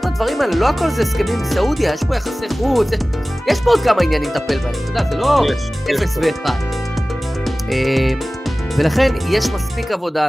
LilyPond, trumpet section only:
\new Staff \with { instrumentName = "Trumpet section" } { \time 4/4 \key a \minor \tempo 4 = 121 f'4. a'4 g'4 f'8~ | f'8 r2 g'16 b'8. c''8 | c''8 e''8 d''8 c''8 e''8. d''8. c''8 | a'8 g'2 e'16 g'8. a'8 |
a'8 c''8 b'4 a'8 g'4 f'8 | }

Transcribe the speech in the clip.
את הדברים האלה, לא הכל זה הסכמים עם סעודיה, יש פה יחסי חוץ, יש פה עוד כמה עניינים לטפל בהם, אתה יודע, זה לא אפס ואחד. ולכן יש מספיק עבודה